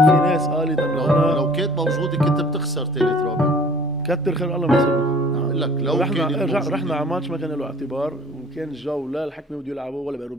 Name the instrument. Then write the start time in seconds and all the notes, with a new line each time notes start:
hollow-body jazz guitar
Already playing: F#5
0.07 D3 F#4 C5
0.78 C5
1.09 D3 C5
1.87 C5
2.20 D3
3.01 F#4
3.39 D3
4.69 C#3 C#4 F4
4.73 C#5